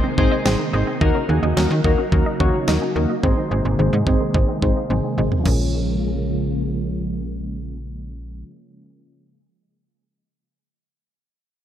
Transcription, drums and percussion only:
0.18 kick medium
0.46 snare loud
1.01 kick loud
1.57 snare loud
1.84 kick medium
2.12 kick medium
2.40 kick medium
2.68 snare loud
3.23 kick medium
4.07 kick medium
4.34 kick medium
4.62 kick medium
4.90 high tom soft
5.18 mid tom medium
5.32 floor tom medium
5.45 kick medium
5.45 crash medium

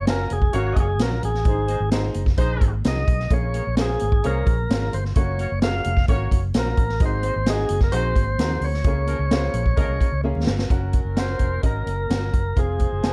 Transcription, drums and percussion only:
0.07 snare loud
0.07 closed hi-hat medium
0.07 muted conga soft
0.18 muted conga soft
0.18 high conga soft
0.30 closed hi-hat medium
0.30 high conga medium
0.42 kick medium
0.53 closed hi-hat medium
0.53 muted conga soft
0.76 kick medium
0.76 closed hi-hat medium
0.76 high conga medium
0.99 snare loud
0.99 closed hi-hat loud
0.99 high conga medium
1.11 muted conga soft
1.11 low conga medium
1.23 closed hi-hat medium
1.23 low conga medium
1.34 snare soft
1.45 kick loud
1.45 closed hi-hat medium
1.45 low conga medium
1.58 muted conga soft
1.68 closed hi-hat medium
1.68 high conga medium
1.92 snare loud
1.92 closed hi-hat medium
2.04 high conga soft
2.14 closed hi-hat medium
2.14 high conga medium
2.26 kick medium
2.26 snare soft
2.37 kick medium
2.37 closed hi-hat medium
2.37 muted conga soft
2.61 kick medium
2.61 closed hi-hat medium
2.61 high conga medium
2.84 snare loud
2.84 closed hi-hat medium
2.84 high conga medium
2.96 low conga medium
3.07 kick loud
3.07 closed hi-hat medium
3.07 low conga medium
3.20 snare soft
3.30 kick loud
3.30 closed hi-hat medium
3.30 muted conga soft
3.30 low conga medium
3.42 muted conga soft
3.53 closed hi-hat medium
3.53 high conga medium
3.77 snare loud
3.77 closed hi-hat medium
3.89 high conga soft
3.99 closed hi-hat medium
3.99 high conga medium
4.12 kick medium
4.24 closed hi-hat medium
4.35 muted conga soft
4.46 kick loud
4.46 closed hi-hat medium
4.46 high conga medium
4.69 snare loud
4.69 closed hi-hat medium
4.69 muted conga soft
4.69 high conga medium
4.80 muted conga soft
4.80 low conga medium
4.92 closed hi-hat medium
4.92 low conga medium
5.05 snare soft
5.16 kick loud
5.16 closed hi-hat medium
5.16 muted conga soft
5.16 low conga medium
5.38 closed hi-hat medium
5.38 high conga medium
5.62 snare loud
5.62 closed hi-hat medium
5.73 high conga soft
5.84 closed hi-hat medium
5.84 high conga medium
5.97 kick medium
5.97 snare soft
6.08 kick loud
6.08 closed hi-hat medium
6.31 kick medium
6.31 closed hi-hat medium
6.31 high conga medium
6.54 snare loud
6.54 closed hi-hat medium
6.54 muted conga soft
6.54 high conga medium
6.65 muted conga soft
6.65 low conga medium
6.77 kick loud
6.77 closed hi-hat medium
6.77 low conga medium
6.89 snare soft
7.00 kick loud
7.00 closed hi-hat medium
7.00 muted conga soft
7.00 low conga medium
7.22 closed hi-hat medium
7.22 high conga medium
7.46 snare loud
7.46 closed hi-hat loud
7.57 muted conga soft
7.57 high conga soft
7.69 closed hi-hat medium
7.69 high conga medium
7.80 kick medium
7.80 snare soft
7.92 closed hi-hat medium
8.15 kick medium
8.15 closed hi-hat medium
8.15 high conga medium
8.38 snare loud
8.38 closed hi-hat loud
8.38 high conga medium
8.50 muted conga soft
8.50 low conga medium
8.61 open hi-hat medium
8.61 low conga medium
8.74 snare soft
8.84 kick loud
8.84 closed hi-hat medium
8.84 low conga medium
8.96 muted conga soft
9.07 closed hi-hat medium
9.07 high conga medium
9.31 snare loud
9.31 closed hi-hat medium
9.42 high conga soft
9.54 closed hi-hat medium
9.54 high conga medium
9.66 kick medium
9.77 kick loud
9.77 closed hi-hat medium
9.77 muted conga soft
9.89 muted conga soft
10.00 kick loud
10.00 closed hi-hat medium
10.00 high conga medium
10.24 muted conga soft
10.24 high conga medium
10.35 low conga medium
10.47 snare loud
10.47 low conga medium
10.59 snare loud
10.69 kick loud
10.69 closed hi-hat medium
10.69 muted conga soft
10.69 low conga medium
10.82 muted conga soft
10.93 kick medium
10.93 closed hi-hat medium
10.93 high conga medium
11.17 snare loud
11.17 closed hi-hat medium
11.28 muted conga soft
11.39 kick medium
11.39 closed hi-hat medium
11.39 high conga medium
11.63 kick medium
11.63 closed hi-hat medium
11.87 closed hi-hat medium
11.87 high conga medium
12.10 snare loud
12.10 closed hi-hat medium
12.10 muted conga soft
12.10 high conga medium
12.21 muted conga soft
12.33 kick medium
12.33 closed hi-hat medium
12.33 low conga medium
12.56 kick loud
12.56 closed hi-hat medium
12.56 low conga medium
12.79 kick medium
12.79 closed hi-hat medium
12.79 high conga medium
13.03 snare loud
13.03 closed hi-hat medium
13.03 muted conga soft

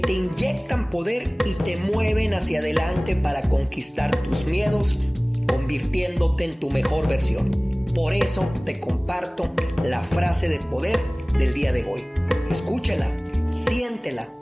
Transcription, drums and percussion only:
0.03 kick loud
0.03 cross-stick loud
0.03 closed hi-hat medium
0.03 shaker soft
0.24 shaker soft
0.38 shaker medium
0.57 closed hi-hat soft
0.57 shaker soft
0.72 kick loud
0.72 closed hi-hat medium
0.72 shaker soft
0.92 shaker soft
1.07 shaker medium
1.26 closed hi-hat soft
1.26 shaker soft
1.40 kick loud
1.40 cross-stick loud
1.40 closed hi-hat medium
1.40 shaker soft
1.60 low conga medium
1.60 shaker soft
1.75 shaker medium
1.94 closed hi-hat soft
1.94 shaker soft
2.08 kick loud
2.08 closed hi-hat medium
2.08 shaker soft
2.28 closed hi-hat soft
2.28 shaker soft
2.43 shaker medium
2.62 closed hi-hat soft
2.62 shaker soft
2.76 kick loud
2.76 cross-stick loud
2.76 closed hi-hat medium
2.76 shaker soft
2.96 low conga medium
2.96 shaker soft
3.11 shaker medium
3.30 closed hi-hat soft
3.30 shaker soft
3.44 kick loud
3.44 closed hi-hat medium
3.44 shaker soft
3.65 shaker soft
3.79 shaker medium
3.98 closed hi-hat soft
3.98 shaker soft
4.12 kick loud
4.12 cross-stick loud
4.12 closed hi-hat medium
4.12 shaker soft
4.32 low conga medium
4.32 shaker soft
4.48 shaker medium
4.66 closed hi-hat soft
4.66 low conga medium
4.66 shaker soft
4.80 kick loud
4.80 closed hi-hat medium
4.80 shaker soft
5.00 closed hi-hat soft
5.00 shaker soft
5.16 shaker medium
5.34 closed hi-hat soft
5.34 shaker soft
5.48 kick loud
5.48 cross-stick loud
5.48 closed hi-hat medium
5.48 shaker soft
5.69 shaker soft
5.84 shaker medium
6.02 closed hi-hat soft
6.02 shaker soft
6.17 kick loud
6.17 closed hi-hat medium
6.17 shaker soft
6.38 shaker soft
6.52 shaker medium
6.71 closed hi-hat soft
6.71 shaker soft
6.85 kick loud
6.85 cross-stick loud
6.85 closed hi-hat medium
6.85 shaker soft
7.04 low conga medium
7.04 shaker soft
7.20 shaker medium
7.39 closed hi-hat soft
7.39 shaker soft
7.53 kick loud
7.53 closed hi-hat medium
7.53 shaker soft
7.73 closed hi-hat soft
7.73 shaker soft
7.88 shaker medium
8.07 closed hi-hat soft
8.07 shaker soft
8.21 kick loud
8.21 cross-stick loud
8.21 closed hi-hat medium
8.21 shaker soft
8.41 closed hi-hat soft
8.41 low conga medium
8.41 shaker soft
8.56 shaker medium
8.75 closed hi-hat soft
8.75 shaker soft
8.89 kick loud
8.89 closed hi-hat medium
8.89 shaker soft
9.10 shaker soft
9.25 shaker medium
9.43 closed hi-hat soft
9.43 shaker soft
9.58 kick loud
9.58 cross-stick medium
9.58 closed hi-hat medium
9.58 shaker soft
9.78 low conga medium
9.78 shaker soft
9.93 shaker medium
10.11 closed hi-hat soft
10.11 low conga medium
10.11 shaker soft
10.26 kick loud
10.26 closed hi-hat medium
10.26 shaker soft
10.46 closed hi-hat soft
10.46 shaker soft
10.61 shaker medium
10.80 closed hi-hat soft
10.80 shaker soft
10.94 kick loud
10.94 cross-stick loud
10.94 closed hi-hat medium
10.94 shaker soft
11.15 shaker soft
11.30 shaker medium
11.48 closed hi-hat soft
11.48 shaker soft
11.63 kick loud
11.63 closed hi-hat medium
11.63 shaker soft
11.84 shaker soft
11.98 shaker medium
12.16 closed hi-hat soft
12.16 shaker soft
12.31 kick loud
12.31 cross-stick loud
12.31 closed hi-hat medium
12.31 shaker soft
12.50 low conga medium
12.50 shaker soft
12.66 shaker medium
12.85 closed hi-hat soft
12.85 shaker soft
12.99 kick loud
12.99 closed hi-hat medium
12.99 shaker soft
13.18 closed hi-hat soft
13.18 shaker soft
13.34 shaker medium
13.52 closed hi-hat soft
13.52 shaker soft
13.67 kick loud
13.67 cross-stick loud
13.67 closed hi-hat medium
13.67 shaker soft

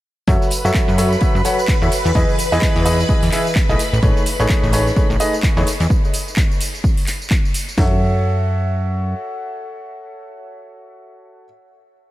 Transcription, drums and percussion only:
0.28 kick loud
0.28 closed hi-hat loud
0.28 tambourine soft
0.42 snare medium
0.42 tambourine soft
0.50 closed hi-hat medium
0.50 open hi-hat loud
0.50 tambourine medium
0.65 snare medium
0.65 tambourine soft
0.74 kick loud
0.74 snare loud
0.74 clap loud
0.74 closed hi-hat medium
0.74 tambourine soft
0.89 tambourine soft
0.98 closed hi-hat medium
0.98 open hi-hat loud
0.98 tambourine medium
1.12 tambourine soft
1.21 kick loud
1.21 closed hi-hat medium
1.21 tambourine soft
1.36 tambourine soft
1.45 closed hi-hat medium
1.45 open hi-hat loud
1.45 tambourine medium
1.59 closed hi-hat soft
1.59 tambourine soft
1.68 kick loud
1.68 snare loud
1.68 clap loud
1.68 closed hi-hat medium
1.68 tambourine soft
1.83 tambourine soft
1.92 closed hi-hat medium
1.92 open hi-hat loud
1.92 tambourine medium
2.06 tambourine soft
2.15 kick loud
2.15 closed hi-hat loud
2.15 tambourine soft
2.30 tambourine soft
2.38 closed hi-hat medium
2.38 open hi-hat loud
2.38 tambourine medium
2.52 closed hi-hat soft
2.52 tambourine soft
2.62 kick loud
2.62 snare loud
2.62 clap loud
2.62 closed hi-hat medium
2.62 tambourine soft
2.77 tambourine soft
2.86 closed hi-hat medium
2.86 open hi-hat loud
2.86 tambourine medium
2.99 snare medium
2.99 tambourine soft
3.09 kick loud
3.09 closed hi-hat medium
3.09 tambourine soft
3.22 snare medium
3.22 open hi-hat medium
3.22 tambourine soft
3.32 clap medium
3.32 closed hi-hat medium
3.32 open hi-hat loud
3.32 tambourine medium
3.47 tambourine soft
3.55 kick loud
3.55 snare loud
3.55 clap loud
3.55 closed hi-hat medium
3.55 tambourine soft
3.70 tambourine soft
3.79 closed hi-hat medium
3.79 open hi-hat loud
3.79 tambourine medium
3.94 tambourine soft
4.03 kick loud
4.03 closed hi-hat loud
4.03 tambourine soft
4.16 snare medium
4.16 tambourine soft
4.26 closed hi-hat medium
4.26 open hi-hat loud
4.26 tambourine medium
4.39 snare soft
4.39 tambourine soft
4.49 kick loud
4.49 snare loud
4.49 clap loud
4.49 closed hi-hat medium
4.49 tambourine soft
4.64 tambourine soft
4.72 closed hi-hat medium
4.72 open hi-hat loud
4.72 tambourine medium
4.87 tambourine soft
4.96 kick loud
4.96 closed hi-hat medium
4.96 tambourine soft
5.11 tambourine soft
5.20 closed hi-hat medium
5.20 open hi-hat loud
5.20 tambourine medium
5.33 closed hi-hat soft
5.33 tambourine soft
5.43 kick loud
5.43 snare loud
5.43 clap loud
5.43 closed hi-hat medium
5.43 tambourine soft
5.58 tambourine soft
5.66 snare loud
5.66 closed hi-hat medium
5.66 open hi-hat loud
5.66 tambourine medium
5.80 snare loud
5.80 closed hi-hat medium
5.80 tambourine soft
5.90 kick loud
5.90 tambourine soft
6.05 tambourine soft
6.14 open hi-hat loud
6.14 tambourine medium
6.28 tambourine soft
6.36 kick loud
6.36 clap loud
6.36 tambourine soft
6.51 tambourine soft
6.61 open hi-hat loud
6.61 tambourine medium
6.75 tambourine soft
6.84 kick loud
6.84 tambourine soft
6.97 open hi-hat medium
6.97 tambourine soft
7.07 clap medium
7.07 open hi-hat loud
7.07 tambourine medium
7.22 tambourine soft
7.30 kick loud
7.30 clap loud
7.30 tambourine soft
7.45 tambourine soft
7.54 open hi-hat loud
7.54 tambourine medium
7.69 tambourine soft
7.78 kick loud
7.78 snare loud

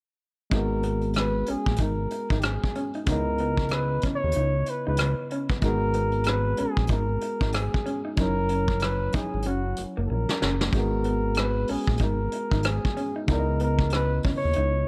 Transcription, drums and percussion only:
0.51 kick medium
0.51 closed hi-hat medium
0.83 closed hi-hat soft
1.01 closed hi-hat soft
1.13 cross-stick medium
1.13 closed hi-hat medium
1.46 closed hi-hat medium
1.66 kick medium
1.66 closed hi-hat soft
1.76 kick medium
1.76 closed hi-hat medium
2.10 closed hi-hat medium
2.30 kick medium
2.30 closed hi-hat soft
2.41 cross-stick loud
2.41 closed hi-hat medium
2.64 kick medium
2.75 closed hi-hat soft
2.93 closed hi-hat soft
3.06 kick loud
3.06 closed hi-hat medium
3.38 closed hi-hat soft
3.57 kick medium
3.68 cross-stick medium
3.68 closed hi-hat medium
4.01 kick medium
4.01 closed hi-hat medium
4.32 closed hi-hat medium
4.66 closed hi-hat medium
4.97 cross-stick loud
4.97 closed hi-hat medium
5.31 closed hi-hat soft
5.49 kick medium
5.49 closed hi-hat soft
5.61 kick medium
5.61 closed hi-hat medium
5.93 closed hi-hat soft
6.12 closed hi-hat soft
6.24 cross-stick medium
6.24 closed hi-hat medium
6.57 closed hi-hat medium
6.77 kick medium
6.87 kick medium
6.87 closed hi-hat medium
7.21 closed hi-hat medium
7.41 kick medium
7.52 cross-stick loud
7.52 closed hi-hat medium
7.74 kick medium
7.86 closed hi-hat soft
8.17 kick loud
8.17 closed hi-hat medium
8.49 closed hi-hat medium
8.68 kick medium
8.79 cross-stick loud
8.79 closed hi-hat medium
9.12 kick medium
9.12 closed hi-hat medium
9.42 closed hi-hat medium
9.76 closed hi-hat medium
10.29 snare medium
10.42 snare medium
10.61 snare medium
10.72 kick loud
10.72 closed hi-hat medium
11.04 closed hi-hat medium
11.34 cross-stick loud
11.34 closed hi-hat medium
11.67 open hi-hat soft
11.87 kick medium
11.97 kick medium
11.97 closed hi-hat medium
12.32 closed hi-hat medium
12.51 kick medium
12.51 closed hi-hat soft
12.63 cross-stick loud
12.63 closed hi-hat medium
12.85 kick medium
12.97 closed hi-hat soft
13.28 kick medium
13.28 closed hi-hat medium
13.60 closed hi-hat soft
13.79 kick medium
13.90 cross-stick medium
13.90 closed hi-hat medium
14.23 kick medium
14.23 open hi-hat soft
14.53 closed hi-hat medium

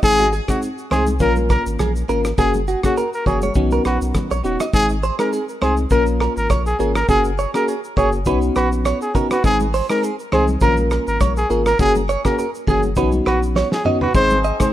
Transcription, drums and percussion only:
0.03 kick loud
0.03 shaker medium
0.19 high conga medium
0.19 shaker medium
0.33 shaker medium
0.48 kick medium
0.48 cross-stick medium
0.48 shaker loud
0.62 shaker medium
0.78 shaker soft
0.91 cross-stick medium
0.91 low conga medium
0.91 shaker soft
1.07 high conga medium
1.07 shaker medium
1.19 kick medium
1.19 low conga medium
1.19 shaker medium
1.36 high conga medium
1.36 shaker soft
1.50 kick medium
1.50 cross-stick medium
1.50 shaker medium
1.66 shaker medium
1.79 cross-stick medium
1.79 high conga medium
1.79 low conga medium
1.79 shaker medium
1.96 shaker medium
2.09 shaker medium
2.25 cross-stick loud
2.25 shaker loud
2.38 kick loud
2.38 shaker medium
2.54 high conga medium
2.54 shaker medium
2.68 shaker medium
2.83 kick medium
2.83 cross-stick medium
2.83 shaker loud
2.97 shaker medium
3.13 shaker soft
3.26 kick medium
3.26 low conga medium
3.26 shaker soft
3.42 high conga medium
3.42 shaker medium
3.55 kick medium
3.55 low conga medium
3.55 shaker medium
3.71 high conga medium
3.71 shaker soft
3.85 cross-stick medium
3.85 shaker soft
4.02 shaker medium
4.15 kick medium
4.15 cross-stick medium
4.15 high conga medium
4.15 low conga medium
4.15 shaker medium
4.31 shaker medium
4.44 shaker medium
4.60 cross-stick loud
4.60 shaker loud
4.73 kick loud
4.73 shaker medium
4.89 shaker medium
5.03 shaker medium
5.19 cross-stick medium
5.19 shaker medium
5.33 shaker medium
5.49 shaker soft
5.62 cross-stick medium
5.77 shaker medium
5.90 kick medium
5.90 shaker medium
6.06 shaker soft
6.20 cross-stick medium
6.37 shaker medium
6.50 kick medium
6.50 cross-stick medium
6.50 shaker medium
6.66 shaker medium
6.80 shaker medium
6.95 cross-stick loud
6.95 shaker medium
7.09 kick loud
7.09 shaker medium
7.24 shaker medium
7.39 shaker medium
7.54 cross-stick medium
7.54 shaker medium
7.68 shaker medium
7.84 shaker soft
7.97 kick loud
7.97 shaker soft
8.12 shaker soft
8.25 kick medium
8.25 shaker medium
8.42 shaker soft
8.55 cross-stick medium
8.55 shaker medium
8.72 shaker medium
8.85 cross-stick loud
8.85 shaker medium
9.02 shaker medium
9.15 kick loud
9.15 shaker medium
9.31 cross-stick loud
9.31 shaker medium
9.44 kick loud
9.44 shaker medium
9.60 high conga medium
9.60 shaker medium
9.74 open hi-hat medium
9.74 shaker medium
9.90 cross-stick medium
9.90 shaker medium
10.03 hi-hat pedal medium
10.03 shaker medium
10.19 shaker soft
10.32 cross-stick loud
10.32 low conga medium
10.48 high conga medium
10.48 shaker medium
10.60 kick medium
10.60 low conga medium
10.60 shaker medium
10.77 high conga medium
10.77 shaker soft
10.91 cross-stick medium
10.91 shaker soft
11.08 shaker medium
11.21 kick medium
11.21 cross-stick loud
11.21 high conga medium
11.21 shaker medium
11.37 shaker medium
11.50 shaker medium
11.66 cross-stick loud
11.66 shaker medium
11.79 kick loud
11.79 shaker medium
11.95 high conga medium
11.95 shaker medium
12.09 shaker medium
12.25 kick medium
12.25 cross-stick medium
12.25 shaker medium
12.39 shaker medium
12.55 shaker soft
12.67 kick loud
12.67 low conga medium
12.67 shaker soft
12.83 high conga medium
12.83 shaker medium
12.96 kick loud
12.96 low conga medium
12.96 shaker medium
13.12 high conga medium
13.12 shaker soft
13.26 cross-stick medium
13.43 shaker medium
13.56 snare medium
13.56 high conga medium
13.72 snare medium
13.85 mid tom medium
14.01 floor tom medium
14.14 kick loud
14.14 shaker medium
14.30 high conga medium
14.30 shaker medium
14.44 shaker medium
14.60 kick medium
14.60 cross-stick medium
14.60 shaker loud

